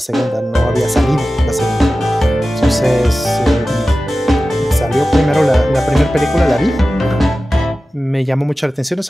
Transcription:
0.13 C5, snare
0.55 A1 A2 E3 G3 C4 E4 A4 C5, kick, closed hi-hat
0.75 C4 A4, open hi-hat
0.96 A1 C4 G4, kick, snare, closed hi-hat
1.06 G3 C4 E4
1.17 B1 E3 G3 C4 E4 A4, open hi-hat
1.38 C4 A4, kick, closed hi-hat
1.58 A1 E3 G3 B3 C4 E4 G4, open hi-hat
1.79 A1 E3 G3 C4 E4 A4, kick, snare, closed hi-hat
2.01 A1 E3 G3 B3 C4 E4 G4, open hi-hat
2.21 A1 A2 D3 A3 D4 F4 A4 C5, kick, closed hi-hat
2.42 A3 F4 D5, open hi-hat
2.63 A1 A3 E4, kick, snare, closed hi-hat
2.73 A3 D4 F4
2.83 B1 D3 A3 D4 F4, open hi-hat
3.04 A3 F4, kick, closed hi-hat
3.25 A1 D3 A3 B3 D4 F4 G4, open hi-hat
3.45 A1 D3 A3 D4 F4 A4 D5, kick, snare, closed hi-hat
3.66 A1 D3 A3 D4 E4 F4 C5, open hi-hat
3.87 G1 G3 B3 D4 G4 B4, kick, closed hi-hat
4.08 C4 A4, open hi-hat
4.28 G1 B3 G4 A4, kick, snare, closed hi-hat
4.39 B3 D4 G4
4.49 A1 G3 B3 C4 D4 G4 A4, open hi-hat
4.71 D4 A4 B4, kick, closed hi-hat
4.91 G1 G3 B3 D4 G4, open hi-hat
5.12 G1 G3 B3 D4 G4, kick, snare, closed hi-hat
5.32 G1 G3 B3 D4 G4 C5, open hi-hat
5.53 C2 C3 E3 C4 D4 G4 A4, kick, closed hi-hat
5.75 B3 G4 D5, open hi-hat
5.95 C2 G3 E4 E5, kick, snare, closed hi-hat
6.06 C4 D4 G4
6.16 D2 E3 B3 C4 D4 G4, open hi-hat
6.37 C4 G4, kick, snare
6.48 snare
6.57 C2 E3 C4 D4 G4 A4
6.69 high tom
6.79 C2 E3 C4 D4 G4 B4, kick, mid tom
7.00 C2 E3 C4 D4 E4 G4 C5, floor tom
7.11 floor tom
7.20 A1 A2 E3 G3 C4 E4 A5, kick, snare
7.51 A1 A2 E3 G3 C4 E4 A5, kick, crash

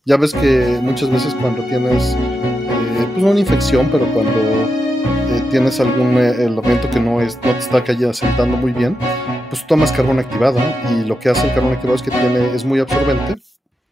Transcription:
0.33 B1 B2 A3 C#4 F#4 F#5
0.60 B2 C#4 A4
0.85 B2 C#4 F#4
1.11 B2 C#4
1.38 B2 C#4 A4
1.90 B1 B2 C#4
2.16 B2 C#4 A4
2.42 B2 C#4 F#4
2.69 B2 C#4
2.94 B2 C#4 A4
3.47 B1 B2 C#4 D#4 D#5
3.74 B2 C#4 F#4
4.00 B2 C#4 D#4
4.26 B2 C#4
4.52 B2 C#4 F#4
5.03 B1 B2 C#4
5.30 B2 C#4 F#4
5.57 B2 C#4 D#4
5.84 B2 C#4
6.11 B2 C#4 F#4
6.65 B1 B2 C#4 F#4 C#5
6.90 B2 A3 C#4 F#4
7.17 B2 C#4 A4
7.43 B2 C#4 F#4 C#5
7.70 B2 A3 C#4 F#4
8.21 B1 B2 C#4 F#4 C#5
8.48 B2 A3 C#4 F#4
8.74 B2 C#4 A4
9.01 B2 C#4 F#4 C#5
9.27 B2 A3 C#4 F#4
9.78 B1 B2 C#4 F#4 D#5
10.04 B2 C#4 B4
10.31 B2 C#4 D#4 C#5
10.56 B2 C#4 F#4 D#5
10.83 B2 C#4 B4
11.34 B1 B2 C#4 F#4 D#5
11.60 B2 C#4 B4
11.86 B2 C#4 D#4 C#5
12.12 B2 C#4 F#4 D#5
12.39 B2 C#4 B4
12.91 B1 B2 C#4 F#4 C#5
13.18 B2 A3 C#4 F#4

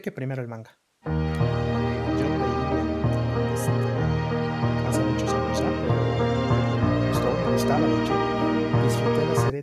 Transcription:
1.06 D#2 A#3 G4 A#4 D#5
1.40 A#2
1.57 G4
1.74 A#3
2.05 G3 D#4 D#5
2.39 G4
2.71 D#4
3.03 A#2 C4 G4 A#4 D#5
3.35 A#3
3.52 G#4
3.67 A#2
3.98 D#2 A#3 G4 A#4 D#5
4.31 A#3
4.46 A#4
4.62 A#2
4.93 G#3 D#4 C5
5.27 G4
5.41 G3
5.57 D#4
5.87 A#2 C4 G4 A#4 F5
6.19 A#3
6.34 C5
6.50 A#2
6.80 A#1 A#2 A#3 G4 D#5
7.15 A#2
7.28 G3
7.46 A#3
7.75 D#4 A#4
8.10 G4
8.41 D#4
8.71 A#2 G3 A#4 D#5
9.06 A#3
9.20 G4
9.37 A#2

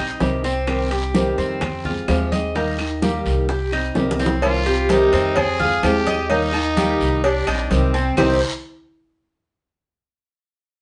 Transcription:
Already playing: A#1 D#4 G4 G5
0.00 G3 C4
0.20 C2 C3 D#3 G3 C4 G4, high bongo, low bongo, high conga, short guiro
0.44 G3 C4 G4, high bongo, short guiro
0.67 C3 D#3 G3 C4 G4, high bongo, high conga, high timbale, long guiro, claves
0.91 G3 C4 G4, high conga, high timbale
1.14 C3 D#3 G3 C4 G4, high bongo, high conga, short guiro
1.38 F2 C4, high conga, short guiro
1.61 muted nylon-string guitar stroke, high bongo, high conga, low conga, high timbale, long guiro, claves
1.85 G#3 C4 F4 G4, high conga, low conga
2.08 D#2 C3 F3 G#3 C4 G4, high bongo, low bongo, high conga, high timbale, short guiro, claves
2.32 G#3 C4 G4 D#5, high conga, high timbale, short guiro
2.55 D#3 G3 A#3 D#4 G4, high bongo, high conga, high timbale, long guiro
2.79 A#3 D#4 G4, high bongo, high conga, high timbale, claves
3.02 D#3 G3 A#3 D#4 G4, high bongo, high conga, short guiro
3.25 C2, high conga, high timbale, short guiro
3.49 G4, muted nylon-string guitar stroke, high bongo, high conga, long guiro
3.72 G3 C4 D#4 G4, high bongo, high conga, high timbale, claves
3.95 C2 C3 D#3 G3 C4 G4, high bongo, high conga, high timbale, short guiro
4.11 low bongo
4.19 G3 C4 G4, low timbale, short guiro
4.26 low bongo
4.42 C3 D#3 G3 C4 F4 G4, cowbell, high conga, low agogo, long guiro, claves
4.66 G3 C4 G4, high conga
4.89 C3 D#3 G3 C4 D#4 G4, cowbell, high conga, low agogo, short guiro
5.13 F2 C4, cowbell, low agogo, short guiro
5.36 G#4, muted nylon-string guitar stroke, cowbell, high conga, low conga, low agogo, long guiro, claves
5.59 G#3 C4 F4 G4, high conga, low conga
5.83 D#2 C3 F3 G#3 C4 G4, cowbell, high conga, low timbale, low agogo, short guiro, claves
6.06 G#3 C4 G4 D#5, cowbell, high conga, low agogo, short guiro
6.29 D#3 G3 A#3 D#4 G4, cowbell, high conga, long guiro
6.53 A#3 D#4 G4, high conga, low agogo, claves
6.76 D#3 G3 A#3 D#4 G4, cowbell, high conga, low agogo, short guiro
7.00 C2, high conga, short guiro
7.24 D4 G4, muted nylon-string guitar stroke, cowbell, high conga, low agogo, long guiro
7.47 A#1 G3 C4 D#4 G4, cowbell, high conga, low agogo, claves
7.70 C2 C3 D#3 G3 C4 G4, cowbell, high conga, short guiro
7.94 G3 C4 G4, low agogo, short guiro
8.17 C2 C3 D#3 G3 C4 D#4 G4 C5, low bongo, low conga, low timbale, long guiro, claves

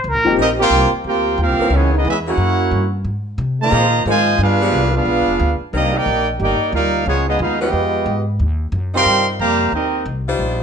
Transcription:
0.04 C#2
0.08 A#4
0.14 A#1
0.25 G1 F3 A#3 C4 D#4 G4
0.37 A#1 F3 A#3 C4 D#4 G4 A#4 D#5
0.59 A#3 C4 F4 G4 A#4 C5 G5
0.70 C2
0.93 muted upright bass stroke
1.04 D2 A#3 C4 F4 G4 A#4 C5 G5
1.38 D#2 A#3 C4 F4
1.42 C4 G4 A#4 F5
1.49 C2
1.59 A#1 E3 B3 C#4 A#4
1.70 C#2 E3 G#3 C#4
1.75 B3 E4 G#4 C#5
1.92 D#4
1.97 B3 E4 G#4 D#5
2.05 E2 G#3 B3 E4
2.09 C#4 G#4 B4 E5
2.27 F#3 A#3 C#4 E4 F#4 G#4 A#4 C#5 F#5
2.37 F#2
2.71 G2
3.05 G#2
3.38 C3
3.60 D#3 F3 A#3 F4 C5 D#5 A#5
3.72 A#2 F3 A#3 C4 G#4
4.06 G#2 D#3 F3 G#3 A#3 C4 F4 A#4 C5 D#5
4.10 G#5
4.38 G2 B3 D4 F4
4.43 D4 G#4 B4 F5
4.62 F3 G3 G#3 B3
4.72 C2
4.92 B3 D4 F4
4.96 D4 G#4 B4 F5
5.05 B1
5.17 G1
5.28 F1
5.40 D2
5.61 muted upright bass stroke
5.72 C2 D#3 G3 A#3 C4 D#4 G4 A#4 D5 D#5
5.77 A#3 D4
5.93 A#3 D#4 G4
5.97 D#4 A#4 D5 G5
6.06 A#1
6.39 G1 A#3 D#4 G4 A#4 D5 G5
6.60 muted upright bass stroke
6.72 D2 G3 A#3 D#4 F4 A#4 D5 F5
7.06 C#2 F3 G#3 B3 C#4 F4 G#4 C#5
7.27 G#3 B3 D#4 F4 G#4 D#5
7.39 D#2 G#3 B3 D#4 F4 G#4 B4 F5
7.60 F3 G#3 B3 C#4 D#4 F4 G4 B4 D#5 G5
7.73 F2
8.06 G#2
8.40 D#2
8.72 F#2
8.94 C3 G3 C4 D#4 F4 A#4 C5 F5 G5 C6
9.05 G2
9.39 F2 C3 G3 A#3 G4 C5 F5 A#5
9.72 D#2 A#3 C4 D#4 G4 A#4 D#5
10.06 C2
10.28 G3 D#4 F4 C5
10.39 A#1

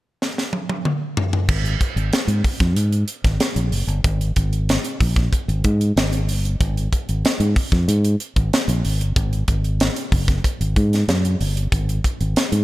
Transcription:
0.22 snare
0.38 snare
0.53 high tom
0.69 high tom
0.85 mid tom
1.17 floor tom
1.33 floor tom
1.49 G#1, kick, crash
1.65 closed hi-hat
1.81 kick, closed hi-hat
1.96 G#1, closed hi-hat
2.13 muted fingered electric bass stroke, snare, closed hi-hat
2.27 G#2, closed hi-hat
2.44 kick, open hi-hat
2.60 F2, kick, snare, closed hi-hat
2.76 G#2, closed hi-hat
2.92 closed hi-hat
3.08 closed hi-hat
3.24 G#1, kick, snare, closed hi-hat
3.40 snare, closed hi-hat
3.56 A#1, closed hi-hat
3.72 F#1, open hi-hat
3.87 G1, closed hi-hat
4.04 G#1, kick, closed hi-hat
4.21 closed hi-hat
4.36 G#1, kick, closed hi-hat
4.53 closed hi-hat
4.69 snare, closed hi-hat
4.84 closed hi-hat
5.01 A#1, kick, open hi-hat
5.16 kick, snare, closed hi-hat
5.33 kick, closed hi-hat
5.48 G#1, closed hi-hat
5.64 G#2, kick, closed hi-hat
5.81 closed hi-hat
5.96 G#1, snare, closed hi-hat
6.13 closed hi-hat
6.29 G1, open hi-hat
6.45 closed hi-hat
6.60 G#1, kick, closed hi-hat
6.77 closed hi-hat
6.93 kick, closed hi-hat
7.09 G#1, closed hi-hat
7.24 muted fingered electric bass stroke, snare, closed hi-hat
7.40 G#2, closed hi-hat
7.56 kick, open hi-hat
7.72 F2, kick, snare, closed hi-hat
7.88 G#2, closed hi-hat
8.05 closed hi-hat
8.20 closed hi-hat
8.36 G#1, kick, closed hi-hat
8.53 snare, closed hi-hat
8.68 A#1, closed hi-hat
8.85 G#1, open hi-hat
9.00 G1, closed hi-hat
9.16 G#1, kick, closed hi-hat
9.33 closed hi-hat
9.48 G#1, kick, closed hi-hat
9.64 closed hi-hat
9.80 snare, closed hi-hat
9.96 closed hi-hat
10.12 F#1, kick, open hi-hat
10.28 kick, snare, closed hi-hat
10.44 kick, closed hi-hat
10.61 G#1, closed hi-hat
10.76 G#2, kick, closed hi-hat
10.93 snare, closed hi-hat
11.08 F#2, snare, closed hi-hat
11.25 closed hi-hat
11.41 G1, open hi-hat
11.57 closed hi-hat
11.72 G#1, kick, closed hi-hat
11.89 closed hi-hat
12.04 kick, closed hi-hat
12.21 G#1, closed hi-hat
12.36 snare, closed hi-hat
12.52 G#2, closed hi-hat

